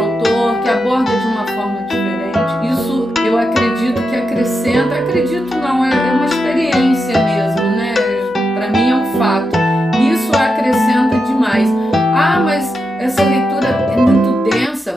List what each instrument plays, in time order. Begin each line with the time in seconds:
Already playing: nylon-string guitar E3 G4, mandolin E4
0.25 nylon-string guitar G3 B3, mandolin G4
0.66 mandolin B4
1.06 nylon-string guitar G3 B3, mandolin A4
1.47 mandolin G4
1.90 nylon-string guitar G3 B3, mandolin E4
2.34 nylon-string guitar E3 E5, mandolin C#4
2.76 nylon-string guitar F#3 A#3
3.16 mandolin E4
3.56 nylon-string guitar F#3 A#3 D5, mandolin F#4
3.96 mandolin E4, nylon-string guitar C#5
4.35 nylon-string guitar F#3 A#3
4.67 nylon-string guitar C#5
4.74 nylon-string guitar D3 B4
5.13 nylon-string guitar F#3 B3
5.51 mandolin F#4
5.91 nylon-string guitar F#3 B3, mandolin D4
6.31 mandolin E4
6.72 nylon-string guitar F#3 B3, mandolin F#4
7.14 nylon-string guitar E3 E5, mandolin G4
7.56 nylon-string guitar G3 B3, mandolin A4
7.96 mandolin B4
8.35 nylon-string guitar G3 B3, mandolin G4
8.74 mandolin E4, nylon-string guitar G5
9.14 nylon-string guitar G3 B3
9.53 nylon-string guitar E3 F#5, mandolin A4
9.93 nylon-string guitar A3 B3, mandolin F#4
10.33 mandolin A4, nylon-string guitar E5
10.73 nylon-string guitar A3 B3, mandolin A4
11.12 nylon-string guitar D#5
11.52 nylon-string guitar A3 B3
11.93 nylon-string guitar E3 E5, mandolin G4
12.34 nylon-string guitar G3 B3
12.75 mandolin F#4
13.17 nylon-string guitar G3 B3 D5, mandolin G4
13.62 nylon-string guitar C3 C5, mandolin E4
13.70 nylon-string guitar D5
13.79 nylon-string guitar C5
13.88 nylon-string guitar D5
13.97 nylon-string guitar C5
14.06 nylon-string guitar G3 E4 D5
14.15 nylon-string guitar C5
14.51 nylon-string guitar B2 D#4, mandolin F#4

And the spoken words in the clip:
autor que aborda de uma forma diferente. Isso eu acredito que acrescenta, acredito não, é, é uma experiência mesmo, né? Para mim é um fato. Isso acrescenta demais. Ah, mas essa leitura é muito densa,